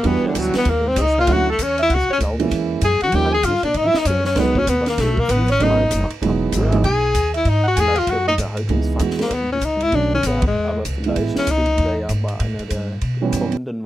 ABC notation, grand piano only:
X:1
M:4/4
L:1/8
Q:"Swing" 1/4=194
K:C#m
V:1 name="Grand piano"
[E,=G,B,=DF]4 z4 | [=D,F,A,CE] z6 [E,G,^A,CE]- | [E,G,^A,CE]2 z2 [^E,=G,A,CD] z3 | z4 [D,F,G,B,D] z3 |
z4 [D,F,A,B,C] z3 | [E,F,G,B,D]3 [E,F,G,B,D] z4 | z8 | [E,G,B,D]2 [E,G,B,F] z4 z |
[=D,F,A,C] z6 [E,G,B,E]- | [E,G,B,E]2 z6 | z4 z [E,=G,B,C]3 |]